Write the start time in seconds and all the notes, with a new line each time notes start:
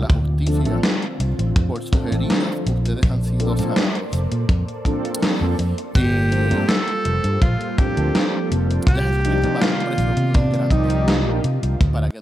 0.10 D2 D3 C4 F4, kick, closed hi-hat
0.46 F3 A3 C4 D4 A4, closed hi-hat
0.64 A1 F3 A3 C4 D4 A4, closed hi-hat
0.83 snare, closed hi-hat
1.02 closed hi-hat
1.20 C2, closed hi-hat
1.39 A1, closed hi-hat
1.56 F2, kick, closed hi-hat
1.76 closed hi-hat
1.92 F3 A3 C4 D4 A4, kick, closed hi-hat
2.12 A1, closed hi-hat
2.30 snare, closed hi-hat
2.66 A#1 A#3 A4 C5 D5, closed hi-hat
2.85 closed hi-hat
3.03 A#1, kick, closed hi-hat
3.39 F3 A#3 C4 D4 A4, closed hi-hat
3.57 A#2 F3 A#3 C4 D4 A4, closed hi-hat
3.76 snare, closed hi-hat
3.95 closed hi-hat
4.13 F1, closed hi-hat
4.32 A#2, closed hi-hat
4.49 F2, kick, closed hi-hat
4.68 closed hi-hat
4.85 F3 A#3 C4 D4 A4, kick, closed hi-hat
5.05 closed hi-hat
5.23 snare, closed hi-hat
5.40 F2 F3 A#3 C4 D4 A4
5.59 F2, closed hi-hat
5.78 closed hi-hat
5.95 G1 G3 A#3 F4 G4 C5, kick, closed hi-hat
6.31 F3 A#3 C4 D4 A4, closed hi-hat
6.50 G2 F3 A#3 C4 D4 A4, closed hi-hat
6.68 A4, snare, closed hi-hat
6.88 closed hi-hat
7.05 F1, closed hi-hat
7.24 G2, closed hi-hat
7.42 A#1 F4, kick, closed hi-hat
7.61 closed hi-hat
7.77 F3 A#3 C4 D4 G4 A4, kick, closed hi-hat
7.97 D2, closed hi-hat
8.15 snare, closed hi-hat
8.51 F1, closed hi-hat
8.71 closed hi-hat
8.87 C2 C3 D#3 A#3 G4 D5, kick, closed hi-hat
9.24 F3 A#3 D4 D#4 G4, closed hi-hat
9.43 C3 F3 A#3 D4 D#4 G4, closed hi-hat
9.61 F4, snare, closed hi-hat
9.80 closed hi-hat
9.98 A#1, closed hi-hat
10.17 C3, closed hi-hat
10.34 D4, kick, closed hi-hat
10.54 closed hi-hat
10.70 C2 F3 A#3 D#4 G4 D5, kick, closed hi-hat
10.90 closed hi-hat
11.08 snare, closed hi-hat
11.25 A#1 F3 A#3 D4 D#4 G4
11.44 C3, closed hi-hat
11.63 C2, closed hi-hat
11.80 D2 D3 C4, kick, closed hi-hat